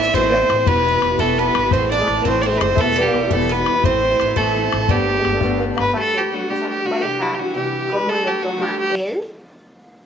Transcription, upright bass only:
0.00 0.11 A1 medium
0.14 0.44 A1 medium
0.50 0.64 A1 loud
0.66 0.97 E1 loud
1.02 1.17 E1 medium
1.19 1.50 E1 medium
1.55 1.70 G1 loud
1.71 2.02 A1 loud
2.08 2.22 A1 medium
2.25 2.56 A1 medium
2.61 2.76 F#1 loud
2.78 3.09 E1 medium
3.14 3.28 E1 medium
3.31 3.61 E1 loud
3.68 3.82 E2 loud
3.85 4.15 A1 loud
4.20 4.34 A1 medium
4.37 4.67 A1 medium
4.73 4.87 A1 loud
4.90 5.20 G1 loud
5.26 5.40 G1 medium
5.43 5.73 G1 medium
5.79 5.93 G1 loud

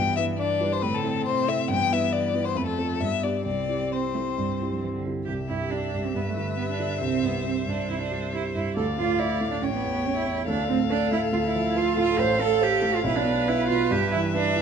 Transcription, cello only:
0.00 0.81 E3 soft
0.84 1.25 D3 soft
1.27 1.71 C3 medium
1.70 2.58 E3 soft
2.57 3.01 F3 soft
3.00 3.45 G3 soft
3.46 3.86 G3 soft
3.90 3.98 C4 medium
4.13 4.21 A3 soft
4.37 4.72 G3 soft
4.70 4.80 F3 soft
4.81 4.86 E3 soft
4.92 5.24 D3 soft
5.25 5.33 G4 medium
5.48 5.72 E4 medium
5.70 6.06 D4 medium
6.05 6.15 C4 medium
6.15 6.20 B3 medium
6.26 6.57 A3 soft
6.57 6.69 B3 medium
6.70 7.02 D4 medium
7.04 7.26 C4 medium
7.25 7.46 B3 medium
7.47 7.55 C4 medium
7.68 7.90 D4 medium
7.90 7.99 E4 medium
7.99 8.32 D4 medium
8.34 8.42 E4 medium
8.55 8.76 E4 medium
8.77 8.85 A4 medium
8.98 9.20 F4 medium
9.18 9.50 E4 medium
9.50 9.60 D4 medium
9.61 9.66 C#4 medium
9.72 10.07 B3 medium
10.06 10.15 C#4 medium
10.16 10.47 E4 medium
10.49 10.68 D4 medium
10.69 10.77 C4 medium
10.89 11.11 D4 medium
11.12 11.20 E4 medium
11.33 11.37 F4 medium
11.44 11.78 E4 medium
11.77 11.98 F4 medium
11.98 12.20 F4 medium
12.19 12.42 C5 medium
12.40 12.64 A4 medium
12.63 12.96 G4 medium
12.95 13.04 F4 medium
13.05 13.17 E4 medium
13.15 13.49 D4 medium
13.48 13.67 E4 medium
13.68 13.93 F4 medium
13.91 14.11 G4 medium
14.12 14.20 E4 medium
14.35 14.61 D4 medium

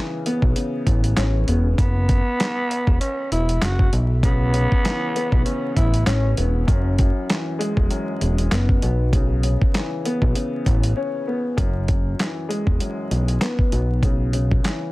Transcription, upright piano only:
0.00 0.55 C#3 medium
0.00 1.48 E3 medium
0.00 0.25 B3 medium
0.26 1.46 B3 loud
0.55 1.78 C#3 medium
1.17 1.78 C#4 medium
1.48 1.78 B3 medium
4.25 4.52 C#3 medium
4.53 5.43 C#3 medium
4.84 6.37 E3 medium
5.16 6.36 B3 loud
5.45 6.68 C#3 medium
6.07 6.68 C#4 loud
6.38 6.68 B3 medium
6.67 6.98 F#2 medium
6.99 7.89 F#2 medium
7.30 8.83 E3 medium
7.59 8.82 G#3 loud
7.91 8.82 F#2 medium
8.52 8.82 B3 loud
8.83 10.04 B3 medium
9.14 9.42 C#3 medium
9.43 10.33 C#3 medium
9.74 11.27 E3 medium
10.06 11.26 B3 loud
10.34 11.57 C#3 medium
10.97 11.58 C#4 loud
11.28 11.58 B3 medium
11.57 11.87 F#2 medium
11.89 12.79 F#2 medium
12.20 13.72 E3 medium
12.49 13.72 G#3 medium
12.80 13.72 F#2 medium
13.42 13.71 B3 medium
13.73 14.91 B3 medium
14.04 14.31 C#3 medium
14.33 14.91 C#3 medium
14.64 14.91 E3 medium

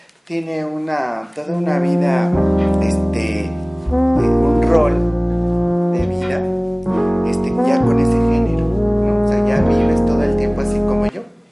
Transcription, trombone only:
1.48 2.38 F3 medium
2.36 3.27 G3 medium
3.91 4.23 C4 medium
4.21 4.84 A#3 medium
4.82 5.10 F3 medium
5.12 6.07 F3 medium
6.05 6.93 F#3 medium
7.57 7.86 C4 medium
7.84 8.47 A#3 medium
8.46 8.77 E3 medium
8.75 9.65 G#3 medium
9.64 10.25 A#3 medium
10.24 10.52 G#3 medium
10.55 11.09 G#3 medium

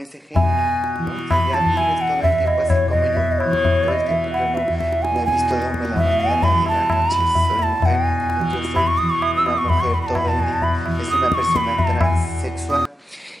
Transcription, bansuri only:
0.35 1.02 G#5 medium
1.31 1.55 B5 medium
1.54 1.79 A5 medium
1.78 2.03 G#5 medium
2.01 2.22 F#5 medium
2.23 2.48 E5 medium
2.46 2.71 D#5 medium
2.69 2.90 C#5 medium
2.90 3.16 D#5 medium
3.15 3.33 E5 medium
3.32 3.40 D#5 medium
3.38 3.85 C#5 medium
3.84 4.09 D#5 medium
4.08 4.32 E5 medium
4.33 4.57 F#5 medium
4.55 4.77 E5 medium
4.78 5.04 E5 medium
5.02 5.25 G#5 medium
5.25 5.70 G#5 medium
5.97 6.22 E5 medium
6.20 6.45 G#5 medium
6.43 6.67 B5 medium
6.68 6.93 A5 medium
6.93 7.14 A5 medium
7.14 7.64 B5 medium
7.63 7.87 A5 medium
7.85 8.05 F#5 medium
8.05 8.54 G#5 medium
8.76 8.89 B5 medium
8.87 8.99 C#6 medium
8.98 9.12 D#6 medium
9.10 9.24 C#6 medium
9.22 9.34 D#6 medium
9.35 9.48 E6 medium
9.46 9.59 D#6 medium
9.58 9.70 C#6 medium
9.69 9.82 B5 medium
9.81 9.95 C#6 medium
9.94 10.01 B5 medium
10.02 10.08 B5 soft
10.07 10.19 A5 medium
10.18 10.30 B5 medium
10.28 10.41 A5 medium
10.40 10.54 G#5 medium
10.52 10.65 A5 medium
10.63 10.75 B5 medium
11.11 11.36 D#6 loud
11.34 11.58 C#6 medium
11.56 11.81 B5 medium
11.79 12.02 A5 medium
12.03 12.24 G#5 medium
12.71 12.85 D#6 medium

